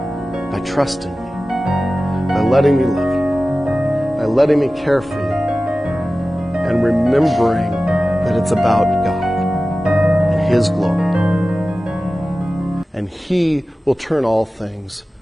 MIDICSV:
0, 0, Header, 1, 2, 480
1, 0, Start_track
1, 0, Key_signature, -5, "major"
1, 0, Tempo, 655738
1, 1214, Time_signature, 3, 2, 24, 8
1, 2178, Tempo, 710900
1, 4578, Tempo, 665188
1, 6498, Tempo, 649351
1, 7938, Tempo, 723764
1, 9061, End_track
2, 0, Start_track
2, 0, Title_t, "Harp"
2, 0, Program_c, 0, 46
2, 0, Note_on_c, 0, 34, 60
2, 0, Note_on_c, 0, 46, 69
2, 0, Note_on_c, 0, 58, 51
2, 0, Note_on_c, 0, 73, 89
2, 0, Note_on_c, 0, 78, 92
2, 1, Note_on_c, 0, 61, 58
2, 129, Note_on_c, 0, 66, 54
2, 235, Note_off_c, 0, 73, 0
2, 242, Note_on_c, 0, 70, 61
2, 246, Note_on_c, 0, 73, 98
2, 358, Note_off_c, 0, 66, 0
2, 367, Note_on_c, 0, 66, 62
2, 479, Note_off_c, 0, 61, 0
2, 488, Note_on_c, 0, 61, 57
2, 607, Note_off_c, 0, 66, 0
2, 616, Note_on_c, 0, 66, 61
2, 715, Note_off_c, 0, 61, 0
2, 724, Note_on_c, 0, 61, 61
2, 843, Note_off_c, 0, 58, 0
2, 851, Note_on_c, 0, 58, 63
2, 972, Note_on_c, 0, 54, 63
2, 1082, Note_off_c, 0, 78, 0
2, 1083, Note_off_c, 0, 58, 0
2, 1089, Note_on_c, 0, 58, 64
2, 1094, Note_on_c, 0, 78, 106
2, 1207, Note_on_c, 0, 30, 77
2, 1213, Note_on_c, 0, 42, 72
2, 1215, Note_off_c, 0, 34, 0
2, 1219, Note_on_c, 0, 82, 127
2, 1221, Note_off_c, 0, 46, 0
2, 1294, Note_off_c, 0, 78, 0
2, 1314, Note_off_c, 0, 58, 0
2, 1323, Note_on_c, 0, 58, 65
2, 1435, Note_off_c, 0, 61, 0
2, 1444, Note_on_c, 0, 61, 67
2, 1556, Note_off_c, 0, 66, 0
2, 1565, Note_on_c, 0, 66, 64
2, 1664, Note_off_c, 0, 70, 0
2, 1673, Note_on_c, 0, 70, 72
2, 1677, Note_on_c, 0, 78, 122
2, 1793, Note_off_c, 0, 73, 0
2, 1802, Note_on_c, 0, 73, 70
2, 1913, Note_off_c, 0, 70, 0
2, 1922, Note_on_c, 0, 70, 66
2, 2042, Note_off_c, 0, 73, 0
2, 2051, Note_on_c, 0, 73, 67
2, 2161, Note_off_c, 0, 66, 0
2, 2167, Note_on_c, 0, 66, 64
2, 2173, Note_on_c, 0, 75, 110
2, 2278, Note_off_c, 0, 61, 0
2, 2286, Note_on_c, 0, 61, 61
2, 2400, Note_off_c, 0, 58, 0
2, 2408, Note_on_c, 0, 58, 63
2, 2516, Note_on_c, 0, 49, 53
2, 2633, Note_off_c, 0, 75, 0
2, 2635, Note_on_c, 0, 32, 64
2, 2638, Note_on_c, 0, 44, 63
2, 2643, Note_on_c, 0, 75, 90
2, 2658, Note_off_c, 0, 78, 0
2, 2659, Note_off_c, 0, 49, 0
2, 2659, Note_off_c, 0, 70, 0
2, 2660, Note_off_c, 0, 66, 0
2, 2661, Note_off_c, 0, 30, 0
2, 2662, Note_off_c, 0, 54, 0
2, 2664, Note_off_c, 0, 42, 0
2, 2664, Note_off_c, 0, 58, 0
2, 2666, Note_off_c, 0, 82, 0
2, 2765, Note_on_c, 0, 56, 53
2, 2868, Note_off_c, 0, 61, 0
2, 2876, Note_on_c, 0, 61, 52
2, 3000, Note_on_c, 0, 65, 52
2, 3120, Note_off_c, 0, 73, 0
2, 3124, Note_on_c, 0, 68, 57
2, 3131, Note_on_c, 0, 73, 80
2, 3239, Note_off_c, 0, 65, 0
2, 3247, Note_on_c, 0, 65, 52
2, 3356, Note_off_c, 0, 61, 0
2, 3364, Note_on_c, 0, 61, 50
2, 3484, Note_off_c, 0, 65, 0
2, 3492, Note_on_c, 0, 65, 51
2, 3607, Note_off_c, 0, 44, 0
2, 3607, Note_off_c, 0, 75, 0
2, 3613, Note_on_c, 0, 44, 65
2, 3617, Note_on_c, 0, 75, 87
2, 3634, Note_off_c, 0, 32, 0
2, 3635, Note_off_c, 0, 61, 0
2, 3637, Note_off_c, 0, 65, 0
2, 3639, Note_off_c, 0, 73, 0
2, 3736, Note_off_c, 0, 56, 0
2, 3744, Note_on_c, 0, 56, 50
2, 3750, Note_on_c, 0, 77, 84
2, 3827, Note_off_c, 0, 75, 0
2, 3867, Note_on_c, 0, 60, 55
2, 3870, Note_on_c, 0, 73, 91
2, 3956, Note_off_c, 0, 77, 0
2, 3980, Note_off_c, 0, 68, 0
2, 3988, Note_on_c, 0, 68, 55
2, 3996, Note_on_c, 0, 75, 85
2, 4074, Note_off_c, 0, 73, 0
2, 4111, Note_on_c, 0, 29, 60
2, 4117, Note_on_c, 0, 41, 61
2, 4119, Note_on_c, 0, 73, 89
2, 4125, Note_off_c, 0, 44, 0
2, 4127, Note_off_c, 0, 60, 0
2, 4195, Note_off_c, 0, 75, 0
2, 4219, Note_off_c, 0, 56, 0
2, 4227, Note_on_c, 0, 56, 51
2, 4349, Note_on_c, 0, 61, 52
2, 4467, Note_off_c, 0, 68, 0
2, 4475, Note_on_c, 0, 68, 51
2, 4573, Note_off_c, 0, 61, 0
2, 4581, Note_on_c, 0, 61, 59
2, 4586, Note_on_c, 0, 75, 96
2, 4701, Note_off_c, 0, 68, 0
2, 4709, Note_on_c, 0, 68, 58
2, 4826, Note_off_c, 0, 61, 0
2, 4835, Note_on_c, 0, 61, 57
2, 4945, Note_off_c, 0, 68, 0
2, 4953, Note_on_c, 0, 68, 56
2, 4961, Note_on_c, 0, 78, 88
2, 5067, Note_off_c, 0, 61, 0
2, 5073, Note_on_c, 0, 77, 100
2, 5076, Note_on_c, 0, 61, 60
2, 5152, Note_off_c, 0, 78, 0
2, 5186, Note_off_c, 0, 56, 0
2, 5193, Note_off_c, 0, 75, 0
2, 5195, Note_on_c, 0, 56, 53
2, 5312, Note_on_c, 0, 53, 61
2, 5424, Note_off_c, 0, 56, 0
2, 5430, Note_off_c, 0, 73, 0
2, 5433, Note_on_c, 0, 56, 59
2, 5439, Note_on_c, 0, 73, 93
2, 5538, Note_on_c, 0, 30, 68
2, 5547, Note_on_c, 0, 75, 108
2, 5551, Note_on_c, 0, 42, 78
2, 5557, Note_off_c, 0, 29, 0
2, 5561, Note_off_c, 0, 41, 0
2, 5561, Note_off_c, 0, 68, 0
2, 5561, Note_off_c, 0, 77, 0
2, 5563, Note_off_c, 0, 53, 0
2, 5563, Note_off_c, 0, 61, 0
2, 5564, Note_off_c, 0, 56, 0
2, 5632, Note_off_c, 0, 73, 0
2, 5680, Note_on_c, 0, 54, 53
2, 5793, Note_on_c, 0, 58, 61
2, 5913, Note_on_c, 0, 70, 60
2, 6043, Note_on_c, 0, 66, 71
2, 6048, Note_on_c, 0, 77, 118
2, 6149, Note_off_c, 0, 70, 0
2, 6158, Note_on_c, 0, 70, 67
2, 6269, Note_off_c, 0, 66, 0
2, 6278, Note_on_c, 0, 66, 66
2, 6385, Note_off_c, 0, 70, 0
2, 6394, Note_on_c, 0, 70, 77
2, 6508, Note_off_c, 0, 58, 0
2, 6515, Note_on_c, 0, 58, 68
2, 6519, Note_on_c, 0, 78, 114
2, 6620, Note_off_c, 0, 54, 0
2, 6629, Note_on_c, 0, 54, 73
2, 6756, Note_on_c, 0, 51, 65
2, 6849, Note_off_c, 0, 77, 0
2, 6868, Note_off_c, 0, 54, 0
2, 6877, Note_on_c, 0, 54, 65
2, 6977, Note_off_c, 0, 75, 0
2, 6983, Note_on_c, 0, 31, 74
2, 6985, Note_on_c, 0, 43, 90
2, 6988, Note_on_c, 0, 75, 127
2, 6998, Note_off_c, 0, 30, 0
2, 7005, Note_off_c, 0, 42, 0
2, 7006, Note_off_c, 0, 51, 0
2, 7006, Note_off_c, 0, 54, 0
2, 7007, Note_off_c, 0, 66, 0
2, 7007, Note_off_c, 0, 78, 0
2, 7116, Note_on_c, 0, 52, 69
2, 7241, Note_on_c, 0, 61, 67
2, 7334, Note_off_c, 0, 70, 0
2, 7343, Note_on_c, 0, 70, 71
2, 7460, Note_on_c, 0, 44, 84
2, 7470, Note_off_c, 0, 31, 0
2, 7471, Note_off_c, 0, 43, 0
2, 7473, Note_off_c, 0, 70, 0
2, 7477, Note_off_c, 0, 52, 0
2, 7477, Note_off_c, 0, 58, 0
2, 7578, Note_on_c, 0, 53, 66
2, 7692, Note_off_c, 0, 61, 0
2, 7701, Note_on_c, 0, 61, 68
2, 7705, Note_on_c, 0, 73, 93
2, 7819, Note_on_c, 0, 68, 64
2, 7824, Note_on_c, 0, 70, 97
2, 7932, Note_off_c, 0, 44, 0
2, 7938, Note_on_c, 0, 44, 81
2, 7941, Note_on_c, 0, 72, 97
2, 7961, Note_off_c, 0, 53, 0
2, 7962, Note_off_c, 0, 61, 0
2, 7964, Note_off_c, 0, 73, 0
2, 8024, Note_off_c, 0, 70, 0
2, 8058, Note_on_c, 0, 54, 57
2, 8168, Note_on_c, 0, 63, 57
2, 8198, Note_off_c, 0, 75, 0
2, 8286, Note_off_c, 0, 68, 0
2, 8294, Note_on_c, 0, 68, 58
2, 8417, Note_on_c, 0, 73, 83
2, 8420, Note_on_c, 0, 37, 62
2, 8427, Note_off_c, 0, 63, 0
2, 8429, Note_off_c, 0, 72, 0
2, 8430, Note_off_c, 0, 44, 0
2, 8431, Note_off_c, 0, 54, 0
2, 8532, Note_on_c, 0, 53, 49
2, 8657, Note_on_c, 0, 61, 51
2, 8770, Note_off_c, 0, 68, 0
2, 8778, Note_on_c, 0, 68, 50
2, 8899, Note_on_c, 0, 65, 54
2, 9013, Note_off_c, 0, 68, 0
2, 9021, Note_on_c, 0, 68, 47
2, 9061, Note_off_c, 0, 37, 0
2, 9061, Note_off_c, 0, 53, 0
2, 9061, Note_off_c, 0, 61, 0
2, 9061, Note_off_c, 0, 65, 0
2, 9061, Note_off_c, 0, 68, 0
2, 9061, Note_off_c, 0, 73, 0
2, 9061, End_track
0, 0, End_of_file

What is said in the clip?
by trusting me, by letting me love you, by letting me care for you, and remembering that it's about God and His glory. And He will turn all things